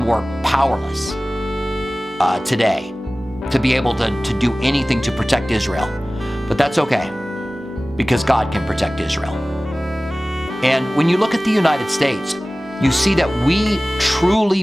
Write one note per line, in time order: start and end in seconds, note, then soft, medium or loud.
0.00 1.06 D2 loud
0.00 2.24 D3 medium
0.00 1.08 F#3 medium
0.00 1.10 F#3 medium
0.00 0.28 C4 medium
0.00 1.10 C4 medium
0.00 1.09 D4 medium
0.00 0.69 E4 medium
0.00 0.73 E4 medium
0.00 1.10 E4 medium
0.00 0.68 F#4 medium
0.00 1.10 A4 loud
0.30 1.16 C4 medium
0.69 0.89 D4 medium
0.69 1.12 G4 medium
0.89 1.16 E4 soft
1.06 1.83 G3 medium
1.06 3.86 G3 medium
1.06 1.84 B3 medium
1.06 1.85 D4 medium
1.10 1.84 G1 loud
1.10 1.85 F#4 medium
1.10 3.06 A4 loud
1.10 1.86 A4 medium
1.47 2.64 F#4 medium
1.87 1.97 B1 soft
1.87 2.07 G4 medium
2.07 3.03 A4 soft
2.24 3.01 G3 medium
2.24 3.02 B3 medium
2.24 3.51 B3 medium
2.24 3.02 D4 medium
2.24 3.03 F#4 medium
2.29 3.04 B4 medium
2.65 3.51 F#4 medium
3.04 3.41 B1 medium
3.04 6.22 A4 medium
3.42 5.82 C2 loud
3.42 5.79 C3 medium
3.42 4.19 G3 medium
3.42 4.19 C4 medium
3.42 4.20 D4 medium
3.42 4.21 E4 medium
3.47 4.21 A4 loud
3.83 5.00 A3 medium
3.83 4.66 G4 medium
4.23 5.40 D4 medium
4.59 6.97 E3 medium
4.59 5.37 G3 medium
4.59 5.37 C4 medium
4.59 5.38 D4 medium
4.59 5.38 E4 medium
4.65 5.39 G4 medium
4.65 5.05 C5 medium
5.00 6.18 A3 medium
5.00 5.36 D5 medium
5.35 5.44 B4 medium
5.40 5.60 C4 medium
5.40 5.80 C5 medium
5.60 5.87 D4 soft
5.77 6.54 A1 loud
5.77 8.14 A2 medium
5.77 6.54 G3 medium
5.77 6.55 B3 medium
5.77 6.55 C#4 medium
5.81 6.56 E4 medium
5.81 6.57 A4 medium
5.81 5.97 B4 medium
6.19 6.57 B3 medium
6.19 6.61 G4 medium
6.58 6.67 C#2 soft
6.58 6.78 B3 medium
6.58 6.98 A4 medium
6.78 7.75 C#4 medium
6.95 7.72 G3 medium
6.95 8.22 G3 medium
6.95 7.73 B3 medium
6.95 7.73 C#4 medium
6.95 7.74 E4 medium
6.95 7.82 B4 medium
7.00 7.75 G4 medium
7.36 8.22 B3 medium
7.76 8.11 C#2 medium
7.76 8.22 C#4 medium
8.12 11.64 D3 medium
8.12 8.89 F#3 medium
8.12 8.90 C4 medium
8.12 8.91 D4 medium
8.12 8.91 E4 medium
8.16 10.47 D2 loud
8.16 8.22 G4 medium
8.24 8.95 A4 loud
8.53 9.70 C4 medium
8.53 9.29 E4 medium
8.92 10.09 E4 medium
9.30 10.07 F#3 medium
9.30 10.49 F#3 medium
9.30 10.08 C4 medium
9.30 9.67 D4 medium
9.30 10.08 D4 medium
9.30 10.09 E4 medium
9.35 10.10 C5 medium
9.65 9.74 F#4 medium
9.71 10.57 C4 medium
9.71 10.13 E4 medium
10.10 10.57 E4 medium
10.10 10.51 F#4 loud
10.48 11.25 G3 medium
10.48 13.43 G3 medium
10.48 11.25 B3 medium
10.48 11.26 D4 medium
10.48 12.39 G4 loud
10.48 11.27 F#5 medium
10.53 10.58 G#4 medium
10.60 11.31 A4 medium
10.89 12.05 F#4 medium
11.28 11.48 G4 medium
11.48 12.44 A4 medium
11.65 12.42 G3 medium
11.65 12.43 B3 medium
11.65 12.93 B3 medium
11.65 12.43 D4 medium
11.65 12.44 F#5 medium
11.70 12.45 A4 medium
12.06 12.93 F#4 medium
12.40 12.49 D#4 medium
12.45 12.88 E4 medium
12.45 13.42 A4 medium
12.82 13.60 G3 medium
12.82 13.60 C4 medium
12.82 13.61 D4 medium
12.82 14.36 A4 medium
12.82 14.36 D5 medium
12.82 14.36 E5 medium
12.82 14.36 C6 medium
12.86 14.36 C2 loud
12.86 13.62 E4 medium
12.86 13.20 G4 loud
12.86 13.62 A4 medium
13.19 13.28 G#4 medium
13.27 13.64 A4 loud
13.66 14.36 A4 loud
14.00 14.36 G3 medium
14.00 14.36 C4 medium
14.00 14.36 D4 medium
14.04 14.36 E4 medium
14.04 14.36 A4 medium